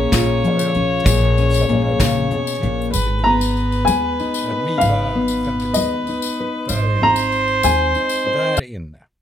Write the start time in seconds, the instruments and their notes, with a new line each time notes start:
Already playing: upright bass A#1, steel-string acoustic guitar A#2 A#3 C#4 G#4, fiddle C#5
0.12 upright bass A#1, steel-string acoustic guitar F4, kick, snare, closed hi-hat, tambourine
0.44 steel-string acoustic guitar F3 G#4, closed hi-hat
0.59 tambourine
0.75 upright bass A#1, steel-string acoustic guitar C#4, closed hi-hat
1.05 upright bass A#1, steel-string acoustic guitar A#2 G#4, kick, closed hi-hat, tambourine
1.37 steel-string acoustic guitar C#4, closed hi-hat, tambourine
1.54 tambourine
1.69 upright bass A#1, steel-string acoustic guitar A#3 G#4, closed hi-hat
2.00 upright bass A#1, steel-string acoustic guitar C#3, kick, snare, closed hi-hat, tambourine
2.31 steel-string acoustic guitar B2, closed hi-hat
2.47 tambourine
2.62 upright bass A#1, steel-string acoustic guitar A#2, closed hi-hat
2.93 upright bass G#1, steel-string acoustic guitar G#2, fiddle B4, tambourine
3.24 steel-string acoustic guitar B3, upright piano A#5
3.41 tambourine
3.57 tambourine
3.72 tambourine
3.85 upright bass D#2, steel-string acoustic guitar G#3, upright piano G#5, tambourine
4.20 steel-string acoustic guitar D#4, tambourine
4.34 tambourine
4.51 steel-string acoustic guitar B4
4.78 upright piano F5, tambourine
4.82 upright bass G#1, steel-string acoustic guitar G#2
5.15 steel-string acoustic guitar B3
5.28 tambourine
5.44 tambourine
5.60 tambourine
5.74 upright bass D#2, steel-string acoustic guitar G#3, upright piano D#5, tambourine
6.07 steel-string acoustic guitar D#4, tambourine
6.22 tambourine
6.40 steel-string acoustic guitar B4
6.69 upright bass G#1, steel-string acoustic guitar G#2, fiddle C5, tambourine
7.01 steel-string acoustic guitar C4, upright piano A#5
7.16 tambourine
7.32 tambourine
7.48 tambourine
7.63 upright bass D#2, steel-string acoustic guitar G#3, upright piano G#5, tambourine
7.95 steel-string acoustic guitar D#4, tambourine
8.09 tambourine
8.27 steel-string acoustic guitar C5